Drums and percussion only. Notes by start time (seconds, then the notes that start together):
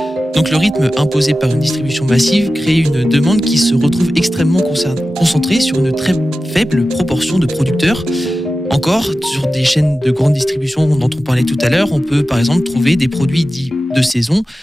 0.34 maracas
0.54 maracas
0.93 maracas
1.12 maracas
1.50 maracas
1.70 maracas
2.08 maracas
2.28 maracas
2.66 maracas
2.85 maracas
3.23 maracas
3.43 maracas
3.81 maracas
4.00 maracas
4.38 maracas
4.58 maracas
4.97 maracas
5.16 maracas
5.55 maracas
5.74 maracas
6.13 maracas
6.32 maracas
6.71 maracas
6.91 maracas
7.30 maracas
7.49 maracas
7.88 maracas
8.07 maracas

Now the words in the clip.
Donc le rythme imposé par une distribution massive crée une demande qui se retrouve extrêmement concentrée sur une très faible proportion de producteurs. Encore, sur des chaînes de grande distribution dont on parlait tout à l'heure, on peut par exemple trouver des produits dits de saison,